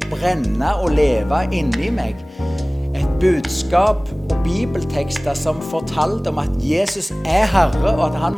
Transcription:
0.01 G#1 D#5, finger snap, closed hi-hat
0.25 C#5
0.44 G#1, kick, closed hi-hat
0.67 A#4, kick
0.86 B1 F#3 B3 C#4 D#4 A4, kick, closed hi-hat
0.95 A#4
1.72 finger snap, closed hi-hat
2.16 D#2
2.38 D#2 F#3 B3 C#4 D#4 A#4
2.58 C#2, closed hi-hat
3.01 D#3 C4 C#4 D#4 G#4, kick
3.08 F3
3.44 C2, finger snap, closed hi-hat
3.87 kick, closed hi-hat
4.10 G1
4.30 F1 F3 A3 C4 E4 G4, kick, closed hi-hat
5.15 finger snap, closed hi-hat
5.58 E1 F3 A3 C4 E4 G4
5.82 E1
6.01 F#1, closed hi-hat
6.44 kick
6.87 G#1, finger snap, closed hi-hat
7.10 G#1 C5
7.30 C#5, kick, closed hi-hat
7.53 G#1 F5, kick
7.72 B1 F#3 B3 C#4 D4 A#4, kick, closed hi-hat
7.80 D#4

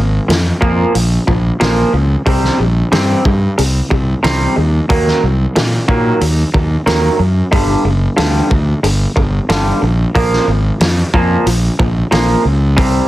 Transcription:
Already playing: G#1 A#2 F3
0.28 F2 A#2 F3, snare, open hi-hat
0.61 F2 A#2 F3 A#3, kick
0.94 A#1 A#2 F3, open hi-hat
1.27 A#1 A#2 F3, kick
1.60 A#1 A#2 F3 A#3, snare, open hi-hat
1.93 C#2 A#2 F3
2.26 C2 C3 G3 C4, kick, open hi-hat
2.44 snare
2.59 A#1 C3 G3
2.92 G2 C3 G3 C4, snare, open hi-hat
3.25 G2 C3 G3, kick
3.58 C2 C3 G3, open hi-hat
3.90 C2 C3 G3, kick
4.23 C2 C3 G3 C4, snare, open hi-hat
4.56 D#2 C3 G3
4.89 D#2 D#3 F#3 A#3, kick, open hi-hat
5.08 snare
5.23 C2 D#3 F#3
5.55 A#2 D#3 F#3, snare, open hi-hat
5.88 A#2 D#3 F#3 A#3, kick
6.21 D#2 D#3 F#3, open hi-hat
6.54 D#2 D#3 F#3, kick
6.86 D#2 D#3 F#3 A#3, snare, open hi-hat
7.19 F#2 D#3 F#3
7.51 G1 G2 D3 G3, kick, open hi-hat
7.84 F#1 G2 D3
8.16 D2 G2 D3 G3, snare, open hi-hat
8.50 D2 G2 D3, kick
8.83 G1 G2 D3, open hi-hat
9.16 G1 G2 D3, kick
9.49 G1 G2 D3 G3, snare, open hi-hat
9.82 A#1 G2 D3
10.15 A#1 A#2 F3 A#3, kick, open hi-hat
10.33 snare
10.47 G#1 A#2 F3
10.80 F2 A#2 F3, snare, open hi-hat
11.14 F2 A#2 F3 A#3, kick
11.46 A#1 A#2 F3, open hi-hat
11.79 A#1 A#2 F3, kick
12.11 A#1 A#2 F3 A#3, snare, open hi-hat
12.44 C#2 A#2 F3
12.77 C2 C3 G3 C4, kick, open hi-hat

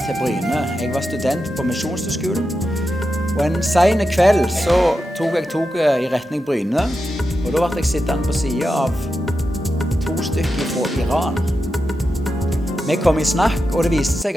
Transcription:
Already playing: C2 C3 D#3 F3 A#3 D4 D#4 F4 G4 D5
0.00 G5, low conga, shaker
0.15 high conga, shaker
0.26 C3 F3 A#3 D4 D#4 A#4, high conga, shaker
0.41 F5, shaker
0.52 F2 D#3 G#3 A#3 C4 D#4 G4, low conga, shaker
0.67 shaker
0.78 D#5, shaker
0.94 shaker
1.04 shaker
1.20 high conga, shaker
1.31 C5, shaker
1.46 high conga, shaker
1.57 low conga, shaker
1.72 shaker
1.83 high conga, shaker
1.98 high conga, shaker
2.09 low conga, shaker
2.24 high conga, shaker
2.35 F2 G#3 A#3 C4 D#4 G#4, high conga, shaker
2.50 shaker
2.61 D#2 C#3 F#3 A#3 C#4 F4 G#4 A#4, low conga, shaker
2.76 shaker
2.87 C5, shaker
3.02 cross-stick, shaker
3.13 shaker
3.28 high conga, shaker
3.39 C#5, cross-stick, shaker
3.54 cross-stick, high conga, shaker
3.65 D#5, low conga, shaker
3.80 shaker
3.91 cross-stick, high conga, shaker
4.07 high conga, shaker
4.18 G5, low conga, shaker
4.33 high conga, shaker
4.43 F#3 A#3 C#4 F4 A#4, cross-stick, high conga, shaker
4.59 F5, shaker
4.70 kick, snare
4.96 D5
5.48 C5
6.78 C2 D#3 F3 A#3 D4 D#4 F4 G4 D5, kick, crash, low conga, shaker
6.94 shaker
7.05 shaker
7.19 C2, cross-stick, shaker
7.30 kick, shaker
7.46 high conga, shaker
7.57 A#1, cross-stick, shaker
7.72 cross-stick, high conga, shaker
7.83 C2, kick, low conga, shaker
7.98 A#1, shaker
8.08 F3 A#3 D4 D#4 A#4, cross-stick, high conga, shaker
8.24 C2, high conga, shaker
8.35 kick, low conga, shaker
8.50 high conga, shaker
8.61 cross-stick, open hi-hat, high conga, shaker
8.76 shaker
8.87 F2 G#3 A#3 C4 D#4 G4, kick, low conga, shaker
9.02 shaker
9.13 shaker
9.28 D#2, cross-stick, shaker
9.39 kick, shaker
9.54 high conga, shaker
9.65 D#2, shaker
9.80 cross-stick, high conga, shaker
9.91 F2, kick, low conga, shaker
10.06 cross-stick, shaker
10.17 G#3 A#3 C4 D#4 G4, high conga, shaker
10.33 D#2, high conga, shaker
10.44 F4 A#4, kick, snare, low conga, shaker
10.59 G#4 D5, snare, high conga, shaker
10.70 G4 C5, open hi-hat, high conga, shaker
10.85 F4 A#4, cross-stick, snare, shaker
10.95 D#2 C#3 F#3 G#3 A#3 C#4 F4 G#4, kick, low conga, shaker
11.11 shaker
11.22 shaker
11.37 D#2, cross-stick, shaker
11.48 kick, shaker
11.63 high conga, shaker
11.74 C#2, cross-stick, shaker
11.89 cross-stick, high conga, shaker
12.00 D#2, kick, low conga, shaker
12.15 C#2, shaker
12.26 F#3 A#3 C#4 F4 G#4, cross-stick, high conga, shaker
12.41 D#2, high conga, shaker
12.52 D#4 G#4, kick, low conga, shaker
12.67 F#4 C5, high conga, shaker
12.78 G#4 C#5, cross-stick, open hi-hat, high conga, shaker
12.93 A#4 D#5, shaker
13.04 G1 C3 F3 A#3 C4 D4 A4, kick, low conga, shaker
13.20 shaker
13.31 shaker
13.45 G1, cross-stick, shaker
13.56 kick, shaker
13.72 high conga, shaker
13.83 G1, shaker
13.98 cross-stick, high conga, shaker
14.09 A#1, kick, low conga, shaker

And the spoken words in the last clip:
til Bryne. Jeg var student på Misjonshøgskolen. Og En sein kveld så tok jeg toget i retning Bryne. Og Da ble jeg sittende på sida av to stykker fra Iran. Vi kom i snakk, og det viste seg